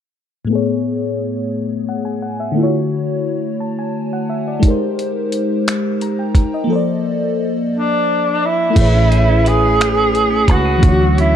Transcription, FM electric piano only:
0.45 2.50 A2 soft
0.45 2.51 A3 soft
0.50 2.52 B3 soft
0.50 2.54 G#4 soft
0.55 2.55 C#5 medium
1.89 2.04 F#5 soft
2.05 2.21 G#5 soft
2.22 2.38 F#5 medium
2.40 2.72 E5 medium
2.52 4.57 D3 medium
2.52 4.58 A3 medium
2.57 4.59 E4 soft
2.57 2.65 F4 soft
2.63 4.64 F#4 soft
2.63 3.61 C#5 medium
3.60 3.76 A5 soft
3.79 4.10 G#5 soft
4.13 4.28 F#5 medium
4.30 4.45 E5 medium
4.48 4.79 D5 medium
4.60 6.64 G#3 medium
4.60 6.65 D#4 medium
4.65 6.67 G4 medium
4.65 6.68 A#4 soft
4.71 6.69 C5 medium
6.02 6.18 A#5 soft
6.19 6.51 G5 medium
6.54 6.86 D#5 medium
6.64 8.71 F3 soft
6.64 8.70 A#3 medium
6.70 8.73 A4 medium
6.70 8.74 C5 soft
6.76 8.75 D5 medium
8.70 10.76 A3 soft
8.70 10.78 E4 soft
8.76 10.79 G#4 soft
8.76 10.80 B4 soft
8.81 10.82 C#5 medium
10.78 11.35 E3 medium
10.78 11.35 A3 soft
10.86 10.91 F4 soft
10.86 11.35 C#5 medium
10.92 11.35 F#4 soft

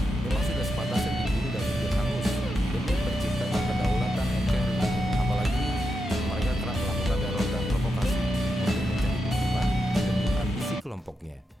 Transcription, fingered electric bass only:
0.00 0.22 B0 medium
0.31 0.76 B0 medium
0.95 1.41 D1 medium
1.60 2.06 D1 medium
2.24 2.47 B0 medium
2.56 2.79 E1 medium
2.88 3.34 B0 medium
3.54 3.99 D1 medium
4.18 4.63 B0 medium
4.82 5.04 D1 loud
5.13 5.36 B0 medium
5.45 5.91 B0 medium
6.10 6.55 D1 medium
6.75 7.20 D1 medium
7.39 7.61 B0 medium
7.70 7.93 E1 medium
8.02 8.47 B0 medium
8.68 9.12 D1 medium
9.31 9.76 B0 medium
9.95 10.17 D1 medium
10.27 10.50 B0 medium

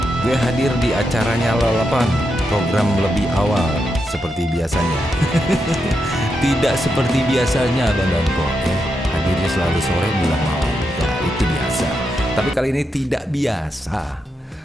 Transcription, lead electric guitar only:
0.00 1.06 E5 loud
1.41 1.50 E5 loud
1.55 1.63 B4 medium
1.64 1.72 D5 medium
1.75 1.82 E5 loud
1.85 1.92 E5 loud
1.92 2.01 B4 loud
2.01 2.12 D5 medium
2.12 2.19 E5 loud
2.21 2.30 E5 loud
2.31 2.40 B4 loud
2.42 2.50 D5 loud
2.51 2.58 E5 loud
2.59 3.35 E5 loud
3.57 3.66 A5 loud
3.68 3.77 E5 loud
3.77 3.86 A5 loud
3.86 3.96 E5 loud
3.97 4.06 A5 loud
4.08 4.15 E5 loud
4.15 4.54 F5 loud
4.74 4.93 B4 loud
4.94 5.12 A4 medium
5.13 5.34 B4 loud
5.32 5.65 E5 loud
5.66 5.78 E5 loud
5.78 5.94 D#5 medium
5.94 6.13 E5 loud
6.12 6.33 F#5 loud
6.33 6.52 G5 loud
6.51 6.90 E5 loud
6.91 7.27 E5 loud
7.30 7.66 B4 loud
7.89 8.09 C5 loud
8.09 8.29 B4 loud
8.29 8.48 C5 loud
8.48 8.80 E5 loud
8.82 8.94 E5 loud
8.94 9.07 D#5 medium
9.07 9.43 E5 loud
9.46 9.64 C5 loud
9.68 10.18 G5 medium
10.18 10.41 F#5 medium
11.03 11.23 B4 loud
11.25 11.43 A4 loud
11.43 11.62 B4 loud
11.63 11.92 E5 loud
11.93 12.05 E5 loud
12.06 12.19 D#5 loud
12.20 12.40 E5 loud
12.41 12.53 F#5 loud

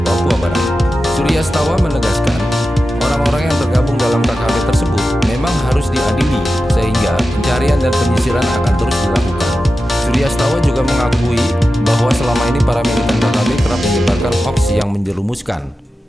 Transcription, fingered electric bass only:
0.06 0.15 F2 medium
0.18 0.27 F2 medium
0.31 0.39 F1 loud
0.43 0.52 F1 medium
0.55 0.64 F1 medium
0.68 0.76 F1 medium
0.80 0.88 F1 loud
0.92 1.01 C2 medium
1.04 1.13 F1 medium
1.17 1.25 F1 medium
1.29 1.38 F1 loud
1.41 1.50 F1 medium
1.54 1.62 F1 medium
1.66 1.75 F1 medium
1.78 1.87 A#1 loud
1.90 1.99 A#1 medium
2.03 2.11 A#1 medium
2.15 2.24 A#1 medium
2.27 2.36 A#2 loud
2.40 2.48 A#1 medium
2.52 2.61 A#2 medium
2.64 2.73 A#1 medium
2.77 2.85 A#1 medium
2.89 2.98 A#1 medium
3.01 3.10 A#1 medium
3.14 3.22 A#1 medium
3.26 3.34 A#2 medium
3.38 3.47 F2 medium
3.50 3.59 F2 medium
3.63 3.71 F2 medium
3.75 3.84 A#2 loud
3.87 3.96 A#2 medium
4.00 4.08 A#2 medium
4.12 4.21 A#2 medium
4.24 4.33 A#1 loud
4.36 4.45 A#1 medium
4.49 4.57 A#1 medium
4.61 4.70 A#1 medium
4.73 4.82 A#1 medium
4.86 4.94 F2 medium
4.98 5.07 A#1 medium
5.10 5.19 A#1 medium
5.22 5.31 A#1 loud
5.35 5.43 A#1 medium
5.47 5.56 A#1 medium
5.59 5.68 A#1 medium
5.72 5.80 F1 medium
5.84 5.93 F1 medium
5.96 6.05 F1 medium
6.08 6.17 F1 medium
6.21 6.29 F2 loud
6.33 6.42 F1 medium
6.45 6.54 F2 medium
6.58 6.66 F1 medium
6.70 6.79 F1 medium
6.82 6.91 F1 medium
6.95 7.03 F1 medium
7.07 7.16 F1 medium
7.19 7.28 F2 loud
7.32 7.40 C2 medium
7.44 7.52 C2 medium
7.56 7.65 C2 medium
7.68 7.77 F2 loud
7.81 7.89 F2 medium
7.93 8.02 F2 medium
8.05 8.14 F2 medium
8.17 8.26 F1 loud
8.30 8.39 F1 medium
8.42 8.51 F1 medium
8.54 8.63 F1 medium
8.67 8.75 F1 medium
8.79 8.88 C2 medium
8.91 9.00 F1 medium
9.04 9.12 F1 medium
9.16 9.25 F1 medium
9.28 9.37 F1 medium
9.41 9.49 F1 medium
9.53 9.62 F1 medium
9.65 9.74 A#1 loud
9.78 9.86 A#1 medium
9.90 9.98 A#1 medium
10.02 10.11 A#1 medium
10.14 10.23 A#2 loud
10.27 10.35 A#1 medium
10.39 10.48 A#2 medium
10.51 10.60 A#1 medium
10.63 10.72 A#1 medium
10.76 10.84 A#1 medium
10.88 10.97 A#1 medium
11.00 11.09 A#1 medium
11.13 11.21 A#2 medium
11.25 11.34 F2 medium
11.37 11.46 F2 medium
11.50 11.58 F2 medium
11.62 11.70 A#2 loud
11.74 11.83 A#2 medium
11.86 11.95 A#2 medium
11.99 12.07 A#2 medium
12.11 12.20 A#1 loud
12.23 12.32 A#1 medium
12.36 12.44 A#1 medium
12.48 12.57 A#1 medium
12.60 12.69 A#2 loud
12.73 12.81 G#1 medium
12.85 12.93 A#1 medium
12.97 13.06 A#1 medium
13.09 13.18 A#1 loud
13.22 13.30 A#2 medium
13.34 13.43 A#2 medium
13.46 13.55 G#1 medium
13.58 13.67 F1 loud
13.71 13.80 F1 medium
13.83 13.92 F1 medium
13.95 14.04 F1 medium
14.08 14.16 F2 loud
14.20 14.29 F1 medium
14.32 14.41 F2 medium
14.44 14.53 F1 medium
14.57 14.66 F1 medium
14.69 14.78 F1 medium

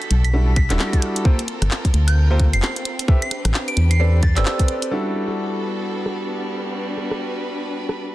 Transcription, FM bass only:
0.11 0.72 B1 medium
0.70 0.78 D1 medium
1.62 1.70 G1 loud
1.94 2.55 D2 medium
2.54 2.61 F1 medium
3.45 3.53 A1 loud
3.77 4.38 E2 medium
4.37 4.44 G1 medium

